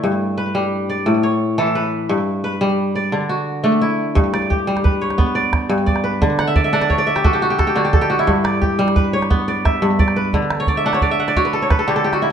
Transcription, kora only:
<<
  \new Staff \with { instrumentName = "Kora" } { \time 12/8 \key g \lydian \tempo 4. = 117 e'8 r8 b'4. d''4 cis''4 a'8 b'4~ | b'8 r8 b'4. d''4 fis'4 d'8 e'4~ | e'8 d''8 g'4 b'8 cis''4 d''4. d''8 b'8~ | b'8 fis''16 e''16 d''16 e''16 fis''16 d''16 cis''16 d''16 e''16 g'16 a'16 g'16 fis'16 g'16 a'16 g'16 fis'16 g'16 a'16 g'16 fis'16 e'16~ |
e'16 r16 d''8 g'4 b'8 cis''4 d''8 e''4 d''8 b'8~ | b'8 r16 cis''16 d''16 e''16 fis''16 cis''16 d''16 e''16 fis''16 d''16 cis''16 b'16 a'16 cis''16 b'16 a'16 g'16 a'16 g'16 fis'16 e'8 | }
  \new Staff \with { instrumentName = "Kora" } { \clef bass \time 12/8 \key g \lydian g,4 r8 g4 r8 a,4 r8 e4 r8 | g,4 r8 g4 r8 d4 r8 a4 r8 | g,4 r8 g4 r8 b4 r8 g,4 r8 | d4 r8 d'4 r8 fis'4 r8 d4 r8 |
g,4 r8 g4 r8 b4 r8 g,4 r8 | d4 r8 d'4 r8 fis'4 r8 d4 r8 | }
>>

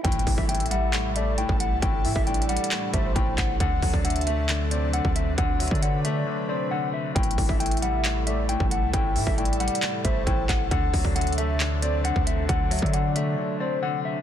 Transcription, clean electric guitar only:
\new Staff \with { instrumentName = "Clean electric guitar" } { \time 4/4 \key a \dorian \tempo 4 = 135 g''8. e''16 g''8 fis''4 e''8 g''8 fis''8 | g''8. e''16 g''8 fis''4 e''8 g''8 fis''8 | fis''8. d''16 fis''8 e''4 d''8 fis''8 e''8 | fis''8. d''16 fis''8 e''4 d''8 fis''8 e''8 |
g''8. e''16 g''8 fis''4 e''8 g''8 fis''8 | g''8. e''16 g''8 fis''4 e''8 g''8 fis''8 | fis''8. d''16 fis''8 e''4 d''8 fis''8 e''8 | fis''8. d''16 fis''8 e''4 d''8 fis''8 e''8 | }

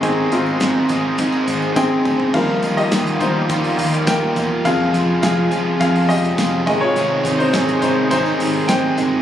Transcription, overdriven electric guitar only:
\new Staff \with { instrumentName = "Overdriven electric guitar" } { \time 4/4 \key aes \major \tempo 4 = 104 <aes, ees aes c' ees' aes'>8 <aes c' ees' aes'>8 <aes, ees aes c' ees' aes'>8 <aes c' ees' aes'>8 <aes c' ees' aes'>8 <aes c' ees' aes'>8 <aes, ees aes c' ees' aes'>8 <aes c' ees' aes'>8 | <ees g bes ees' f'>8 <bes ees' f'>8 <g bes ees' f'>8 <bes ees' f'>8 <ees g bes ees' f'>8 <bes ees' f'>8 <g bes ees' f'>8 <bes ees' f'>8 | <f, c f aes f' aes'>8 <f aes f' aes'>8 <f aes f' aes'>8 <f aes f' aes'>8 <f, c f aes f' aes'>8 <f aes f' aes'>8 <f aes f' aes'>8 <aes c' ees' aes'>8 | <aes, ees aes c' ees' aes'>8 <aes c' ees' aes'>8 <aes c' ees' aes'>8 <aes c' ees' aes'>8 <aes, ees aes c' ees' aes'>8 <aes c' ees' aes'>8 <aes c' ees' aes'>8 <aes c' ees' aes'>8 | }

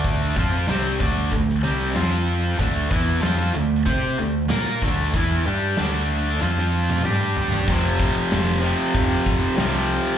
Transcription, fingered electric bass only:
\new Staff \with { instrumentName = "Fingered electric bass" } { \clef bass \time 4/4 \key d \minor \tempo 4 = 94 d,8 f,8 c,8 d,8 r8 c,8 f,4 | d,8 e,8 f,8 d,8 c8 d,8 bes,8 d,8 | e,8 g,8 d,4 f,4 g,4 | f,,4 f,,4 f,,8 f,,8 c,4 | }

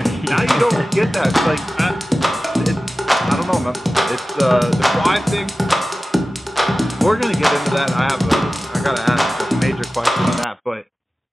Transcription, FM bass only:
\new Staff \with { instrumentName = "FM bass" } { \clef bass \time 4/4 \key cis \phrygian \tempo 4 = 138 fis,,4~ fis,,16 r16 e,,16 r16 e,,4 cis,4~ | cis,8 r16 gis,,8. r16 b,,4 r8. a,,16 r16 | fis,,4~ fis,,16 r8. e,,16 r16 e,,8. r16 cis,8~ | cis,8. r4 r16 b,,8 cis,8. r16 b,,16 r16 |
fis,,4~ fis,,16 r16 e,,16 r16 e,,4 cis,4~ | cis,8 r16 gis,,8. r16 b,,4 r8. a,,16 r16 | }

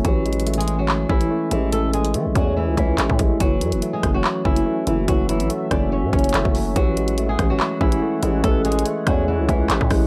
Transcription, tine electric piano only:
\new Staff \with { instrumentName = "Tine electric piano" } { \time 4/4 \key fis \minor \tempo 4 = 143 e8 gis8 a8 cis'4 cis'8 a8 gis8 | e8 gis8 a8 cis'4 cis'8 a8 gis8 | e8 fis8 a8 cis'4 cis'8 a8 fis8 | e8 fis8 a8 cis'4 cis'8 a8 fis8 |
e8 gis8 a8 cis'4 cis'8 a8 gis8 | e8 gis8 a8 cis'4 cis'8 a8 gis8 | }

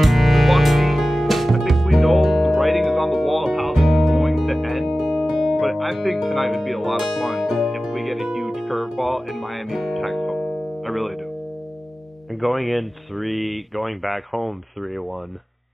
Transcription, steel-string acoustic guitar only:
\new Staff \with { instrumentName = "Steel-string acoustic guitar" } { \time 3/4 \key ees \minor \tempo 4 = 95 << { aes8 aes'8 f'8 aes'8 aes'8 aes'8 | <ees aes ges' bes'>8 aes8 ces''8 ges'8 bes'8 ges'8 | <dis b dis' ais'>8 b8 aes'8 dis'8 aes'8 dis'8 | r8 aes8 bes'8 ees'8 f'16 aes'16 ees'8 |
<d' f' aes'>8 f'8 ces''8 aes'8 aes'8 aes'8 | <ees aes ges' bes'>2.~ | <ees aes ges' bes'>2. | } \\ { bes,2. | ees,2. | dis,2. | aes,2. |
bes,2. | ees,2.~ | ees,2. | } >> }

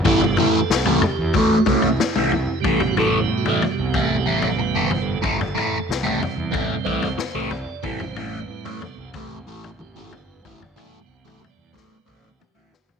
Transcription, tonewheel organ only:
<<
  \new Staff \with { instrumentName = "Tonewheel organ" } { \time 4/4 \key a \dorian \tempo 4 = 92 a'8 b'16 a'8. g'8 fis'8. e'8. e'8 | g'8 fis'16 e'8 fis'8 g'8 a'16 g'16 a'16 b'8 c''16 a'16~ | a'4~ a'16 r8. b'8 c''4 d''8 | c''8 b'4 a'8 r4 \tuplet 3/2 { g'8 a'8 b'8 } |
\tuplet 3/2 { c''8 d''8 e''8 fis''8 e''8 d''8 c''8 b'8 a'8 g'8 fis'8. r16 } | }
  \new Staff \with { instrumentName = "Tonewheel organ" } { \clef bass \time 4/4 \key a \dorian <c g b>8 r2. r8 | <c g b>1 | r4. <c g c'>4. r4 | <c g c' b'>4. <c g b>8 r2 |
r8 <c g b>2 <c g b>8 r4 | }
>>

